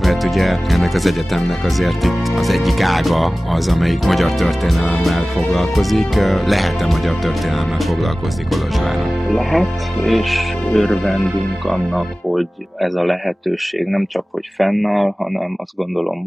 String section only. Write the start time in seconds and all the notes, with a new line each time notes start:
0.05 A3 C4 F4
0.70 G4
1.03 A4
1.36 G4
1.69 F4
2.03 C#4 F4 A#4
4.04 A#3 E4 G4
4.72 E4 A4
5.42 A#4
5.78 G4
6.15 A3 C4 F4
8.76 F4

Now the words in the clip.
mert ugye ennek az egyetemnek azért itt az egyik ága az, amelyik magyar történelemmel foglalkozik. Lehet-e magyar történelemmel foglalkozni Kolozsváron? Lehet, és örvendünk annak, hogy ez a lehetőség nem csak, hogy fennáll, hanem azt gondolom,